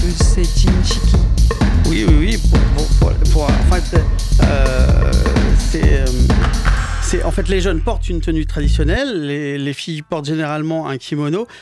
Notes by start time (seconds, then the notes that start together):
0.10 closed hi-hat, tambourine
0.20 E1, kick, cross-stick, closed hi-hat, tambourine
0.44 open hi-hat, tambourine
0.57 E1, tambourine
0.67 kick, snare, closed hi-hat, tambourine
0.80 closed hi-hat
0.91 cross-stick, open hi-hat, tambourine
1.04 A1, tambourine
1.14 kick, closed hi-hat, tambourine
1.38 A1, open hi-hat, tambourine
1.51 cross-stick, tambourine
1.61 kick, snare, closed hi-hat, tambourine
1.74 E2, closed hi-hat
1.84 open hi-hat, tambourine
1.98 closed hi-hat, tambourine
2.08 A1, kick, closed hi-hat, tambourine
2.31 open hi-hat, tambourine
2.45 A1, tambourine
2.55 kick, cross-stick, snare, closed hi-hat, tambourine
2.68 closed hi-hat
2.78 open hi-hat, tambourine
2.91 F#1, tambourine
3.02 kick, closed hi-hat, tambourine
3.25 F#1, open hi-hat, tambourine
3.38 tambourine
3.49 kick, snare, closed hi-hat, tambourine
3.62 C#2, closed hi-hat
3.72 open hi-hat, tambourine
3.85 closed hi-hat, tambourine
3.95 F#1, kick, cross-stick, closed hi-hat, tambourine
4.19 open hi-hat, tambourine
4.32 F#1, tambourine
4.42 kick, snare, closed hi-hat, tambourine
4.55 closed hi-hat
4.66 cross-stick, open hi-hat, tambourine
4.79 B1, tambourine
4.89 kick, closed hi-hat, tambourine
5.02 cross-stick
5.13 B1, open hi-hat, tambourine
5.26 cross-stick, snare, closed hi-hat, tambourine
5.36 kick, snare, closed hi-hat
5.49 F#1, closed hi-hat
5.60 open hi-hat, tambourine
5.73 closed hi-hat, tambourine
5.83 B1, kick, closed hi-hat, tambourine
5.96 closed hi-hat
6.06 open hi-hat, tambourine
6.20 B1, tambourine
6.30 kick, cross-stick, snare, closed hi-hat, tambourine
6.43 clap, closed hi-hat
6.53 open hi-hat, tambourine
6.66 F#1, clap, tambourine
6.77 E1, crash
8.64 A1